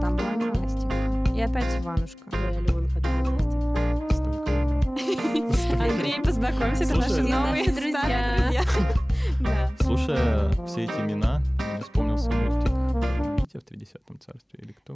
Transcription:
Already playing: A#1 D4
0.05 closed hi-hat
0.18 F3 G#3 A#3 D4 F4 G#4 A#4, closed hi-hat, tambourine
0.40 F3 G#3 D4 F4, cross-stick, closed hi-hat, high woodblock
0.55 G#1 C4, kick, closed hi-hat
0.77 closed hi-hat
0.90 G#1 D#3 G#3 C4 F4 G#4 C5, closed hi-hat, tambourine
1.12 closed hi-hat
1.26 A#1, kick, cross-stick, closed hi-hat
1.47 closed hi-hat
1.60 D#3 G#3 C4 F4 G#4 C5, closed hi-hat, tambourine
1.82 closed hi-hat
1.97 kick, closed hi-hat
2.18 closed hi-hat
2.31 G#1 D#3 G#3 C4 F4 G#4 C5, closed hi-hat, tambourine
2.53 G#4 C5, closed hi-hat
2.68 C2, kick, cross-stick, closed hi-hat
2.90 closed hi-hat
3.04 D#3 G#3 C4 F4 G#4 C5, closed hi-hat, tambourine
3.25 cross-stick, closed hi-hat, high woodblock
3.37 A#1 D#4, kick, closed hi-hat
3.43 D4
3.61 closed hi-hat
3.75 A#1 F3 G#3 D4 F4 G#4 A#4 D5, closed hi-hat, tambourine
3.96 D#4, closed hi-hat
4.10 C2, kick, cross-stick, closed hi-hat
4.33 closed hi-hat
4.46 C2 F3 G#3 D4 F4 G#4 A#4 D5, closed hi-hat, tambourine
4.50 D4
4.68 closed hi-hat
4.82 C4, kick, closed hi-hat
5.03 closed hi-hat
5.16 F3 G#3 D4 F4 G#4 A#4 D5, closed hi-hat, tambourine
5.20 A#3
5.38 A#4 D5, closed hi-hat
5.52 A#1, kick, cross-stick, closed hi-hat
5.57 F4
5.74 closed hi-hat
5.89 F3 G#3 D4 F4 G#4 A#4 D5, cross-stick, closed hi-hat, tambourine
6.10 F3 G#3 D4 F4, closed hi-hat, high woodblock
6.24 G#1, kick, closed hi-hat
6.28 C4
6.46 closed hi-hat
6.60 G#1 D#3 G#3 C4 F4 G#4 C5 F5, closed hi-hat, tambourine
6.81 closed hi-hat
6.94 A#1, kick, cross-stick, closed hi-hat
7.17 closed hi-hat
7.30 D#3 G#3 C4 F4 G#4 C5 F5, closed hi-hat, tambourine
7.53 closed hi-hat
7.67 kick, closed hi-hat
7.87 closed hi-hat
8.01 G#1 D#3 G#3 C4 F4 G#4 C5 F5, closed hi-hat, tambourine
8.23 C5 F5, closed hi-hat
8.37 C2, kick, cross-stick, closed hi-hat
8.59 closed hi-hat
8.74 D#3 G#3 C4 F4 G#4 C5 F5, closed hi-hat, tambourine
8.95 kick, cross-stick, closed hi-hat, high woodblock
9.09 C2, kick, closed hi-hat
9.31 closed hi-hat
9.45 C2 G3 C4 D#4 G4 C5 D#5, closed hi-hat, tambourine
9.67 closed hi-hat
9.80 D2, kick, cross-stick, closed hi-hat
9.84 C4
10.02 closed hi-hat
10.08 A#3
10.15 D2 G3 C4 D#4 G4 C5 D#5, closed hi-hat, tambourine
10.32 G3
10.38 closed hi-hat
10.52 F3, kick, closed hi-hat
10.74 closed hi-hat, high woodblock
10.87 D#3 G3 C4 D#4 G4 C5 D#5, closed hi-hat, tambourine
11.09 C5 D#5, closed hi-hat
11.22 C2, kick, cross-stick, closed hi-hat
11.45 closed hi-hat
11.59 G3 C4 D#4 G4 C5 D#5, cross-stick, closed hi-hat, tambourine
11.81 cross-stick, closed hi-hat, high woodblock
11.95 A#1 D4, kick, closed hi-hat
12.17 closed hi-hat
12.22 A#3
12.31 A#1 F3 A#3 D4 F4 A#4 D5, closed hi-hat, tambourine
12.46 D4
12.53 closed hi-hat
12.66 C2 C4, kick, cross-stick, closed hi-hat
12.89 closed hi-hat
12.94 A#3
13.01 F3 A#3 D4 F4 A#4 D5, closed hi-hat, tambourine
13.18 D4
13.24 closed hi-hat
13.38 C4, kick, closed hi-hat

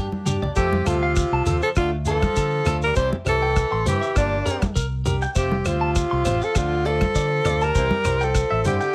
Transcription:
Already playing: A#3 D4 G4
0.12 high conga
0.25 G2 D4 G4, mid tom, low conga, shekere
0.42 D5, floor tom, low conga
0.56 F2 C3 A3 C4 F4 G4 A4, kick, shekere
0.73 high conga
0.85 D2 C3 C4 F4 A4, cross-stick, closed hi-hat, shekere
1.03 F5
1.16 kick, cross-stick, shekere
1.32 C2 A5
1.46 D#2 C4 A4, closed hi-hat, low conga, shekere
1.62 F3 A4 C5, shekere
1.75 D2 D3 A3 D4 F4, muted steel-string acoustic guitar stroke, kick, cross-stick, shekere
2.05 A3 D4 F4 A4, closed hi-hat, shekere
2.10 F3
2.22 kick, cross-stick, high conga, shekere
2.36 D3 A4, kick, shekere
2.64 D2 A3 D4 F4 A4, cross-stick, closed hi-hat, low conga, shekere
2.82 G3 A#4, shekere
2.95 C2 E3 G3 C4 E4 G4 C5, kick, shekere
3.13 high conga
3.25 C2 C4 E4 G4 A4 C5, cross-stick, closed hi-hat, shekere
3.29 E3
3.42 G5
3.56 kick, cross-stick, shekere
3.72 A1 C6
3.85 G2 E3 C4 E4 G4 C5, closed hi-hat, low conga, shekere
4.01 E5, shekere
4.16 G1 A#2 A#3 D4 G4, kick, cross-stick, shekere
4.45 D4 G4 A#4, closed hi-hat, shekere
4.62 kick, cross-stick, high conga, shekere
4.75 C2 A#4, kick, shekere
5.05 D4 G4 A#4, closed hi-hat, low conga, shekere
5.22 G5, shekere
5.35 F1 C3 A3 C4 F4 G4 C5, kick, shekere
5.52 high conga
5.65 D2 C3 C4 F4 C5, cross-stick, closed hi-hat, shekere
5.81 A5
5.95 kick, cross-stick, shekere
6.11 C2 C6
6.25 A1 C4 F4 C5, closed hi-hat, low conga, shekere
6.41 F3 A4 F5, shekere
6.55 D2 D3 F3 D4 F4, muted steel-string acoustic guitar stroke, kick, cross-stick, shekere
6.85 A3 D4 F4 A4 D5, closed hi-hat
6.89 F3
7.01 kick, cross-stick, high conga, shekere
7.15 D3 D5, kick, shekere
7.45 D2 D4 F4 D5, cross-stick, closed hi-hat, low conga, shekere
7.49 A3
7.61 G3 A#4 A5, shekere
7.75 C2 E3 C4 E4 G4 C5, kick, shekere
7.91 high conga
8.04 C2 E4 G4 C5, cross-stick, closed hi-hat, shekere
8.09 C4
8.21 F3 A4 G5, shekere
8.35 kick, cross-stick, shekere
8.50 A1 E5
8.65 G2 D3 C4 E4 G4 C5, closed hi-hat, low conga, shekere
8.81 G5, shekere

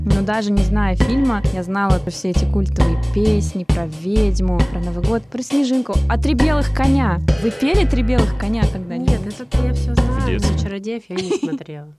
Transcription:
0.10 kick, closed hi-hat
0.33 closed hi-hat
0.57 G#1, closed hi-hat
1.00 kick, cross-stick, closed hi-hat
1.25 closed hi-hat
1.44 kick, closed hi-hat
1.90 kick, closed hi-hat
2.13 closed hi-hat
2.34 C#2, closed hi-hat
2.80 A#1, kick, cross-stick, closed hi-hat
3.03 closed hi-hat
3.25 D#2, closed hi-hat
3.49 closed hi-hat
3.69 kick, closed hi-hat
3.92 closed hi-hat
4.16 G#1, closed hi-hat
4.60 kick, cross-stick, closed hi-hat
4.83 closed hi-hat
5.04 kick, closed hi-hat
5.50 closed hi-hat
5.73 closed hi-hat
5.93 C#2, closed hi-hat
6.39 G#1, cross-stick, closed hi-hat
6.61 closed hi-hat
6.84 D#2, closed hi-hat
7.28 kick, crash
7.51 closed hi-hat
7.74 G#1, closed hi-hat
8.18 kick, cross-stick, closed hi-hat
8.42 closed hi-hat
8.62 kick, closed hi-hat
9.08 kick, closed hi-hat
9.30 closed hi-hat
9.52 C#2, closed hi-hat
9.76 closed hi-hat
9.97 A#1, kick, cross-stick, closed hi-hat
10.20 closed hi-hat
10.42 D#2, cross-stick, closed hi-hat

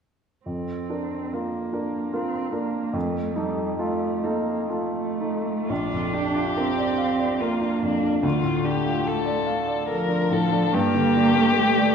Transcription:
0.46 F2 C4
0.90 D4 A#4
1.33 A#3 F4 A#4
1.73 D4 A#4
2.13 C4 F4 A#4
2.53 A#3 D4 A#4
2.93 F2 A3
3.36 G3 D#4 A4
3.79 A3 F4 A4
4.23 A#3 D#4 A4
4.70 A3 F4 A4
5.21 D#4 A4
5.67 A#1 D4 F4
5.93 F2
6.13 D4 G4
6.34 F4
6.56 C4 A#4
6.78 D5
6.98 F5
7.19 D5
7.41 A#3 F4 A#4
7.61 D4
7.82 F2 D4
8.03 D4
8.23 D2 A3 F4
8.43 A2
8.64 D4 G4
8.85 F4
9.05 A4
9.25 D5
9.47 F5
9.67 D5
9.88 F3 A4 A#4
10.08 D4
10.30 A2 A4
10.52 D4
10.73 G2 A#3 G4
10.95 D3
11.16 D4
11.35 D3
11.56 A3 G4
11.78 D5

